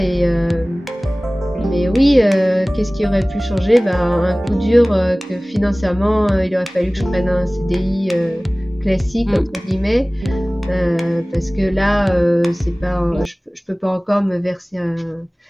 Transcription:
Already playing: E3 A3 C4 G4, downlifter
0.14 G1
0.50 C2, kick
0.87 A4 C5, finger snap
1.03 A1 D5, kick
1.22 G#1 C5 E5
1.41 A4 C5
1.55 A1 F3 A3
1.61 D4 G4
1.95 finger snap
2.32 finger snap
2.67 G1 D5, kick
3.03 G1 F5
3.22 kick
3.39 C2 F5
3.58 kick
3.76 F4 A4 G5, finger snap
3.93 A1 A4 C5 A5, kick
4.12 C#2 D5 A5
4.30 D5 F5
4.44 D2 F#3 C4, kick
4.50 D4 A#4
4.85 finger snap
5.21 finger snap
5.56 C2, kick
5.93 C2
6.29 D2, kick
6.66 finger snap
6.83 A#1
6.97 G1 G3 A#3, kick
7.03 F4 A4
7.74 finger snap
8.10 finger snap
8.45 A1, kick
8.82 G1
9.00 kick
9.18 G1
9.36 kick
9.55 finger snap
9.71 C2, kick
9.90 G#1
10.22 A1 G3 C4, kick
10.28 E4 A4
10.63 finger snap
10.99 finger snap
11.35 G1, kick
11.71 G1
12.07 C2, kick
12.45 finger snap
12.60 A1, kick
12.80 G#1
13.12 A1 G3 D4
13.18 F4 A4

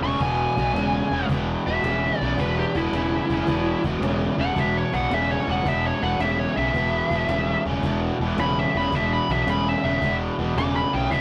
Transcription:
0.01 E1 E2 C#3 C#6, cajon slap
0.20 E1 E2 B2 G#5, cajon bass
0.57 B1 E2 B2, cajon bass
0.73 E1 E2 C#3, cajon slap
1.11 E1 E2 C#3, cajon slap
1.29 E1 E2 B2, cajon bass
1.66 E1 E2 B2 E5, cajon slap
1.84 E1 E2 C#3, cajon slap
2.17 B1 E2 C#3 D5, cajon slap
2.37 E1 E2 B2 B4, cajon bass
2.59 G4
2.75 E1 E2 B2 E4, cajon bass
2.92 E1 E2 C#3, cajon slap
3.29 E1 E2 C#3, cajon bass
3.47 E1 E2 B2, cajon bass
3.84 E1 E2 B2, cajon bass
4.01 E1 E2 C#3, cajon slap
4.38 E1 E2 C#3 F#5, cajon slap
4.55 E1 E2 B2, cajon bass
4.60 E5
4.77 C#5
4.92 B1 E2 B2 F#5, cajon bass
5.10 E1 E2 C#3 E5, cajon slap
5.31 C#5
5.46 E1 E2 C#3, cajon slap
5.51 F#5
5.64 E1 E2 B2, cajon bass
5.68 E5
5.86 C#5
6.01 E1 E2 B2 F#5, cajon slap
6.19 E1 E2 C#3 E5, cajon slap
6.39 C#5
6.56 B1 E2 C#3 E5, cajon slap
6.74 E1 E2 B2, cajon bass
7.10 E1 E2 B2, cajon bass
7.28 E1 E2 C#3, cajon slap
7.65 E1 E2 C#3, cajon slap
7.83 E1 E2 B2, cajon bass
8.20 E1 E2 B2, cajon slap
8.38 E1 E2 C#3 B5, cajon slap
8.59 E5
8.74 E1 E2 C#3 B5, cajon slap
8.92 E1 E2 B2 E5, cajon bass
9.13 B5
9.29 B1 E2 B2 E5, cajon bass
9.46 E1 E2 C#3 B5, cajon slap
9.69 E5
9.83 E1 E2 C#3 E5, cajon slap
10.01 E1 E2 B2, cajon bass
10.38 E1 E2 B2, cajon slap
10.56 E1 E2 C#3 D6, cajon slap
10.76 B5
10.93 B1 E2 C#3 G5, cajon slap
11.11 E1 E2 B2 E5, cajon bass

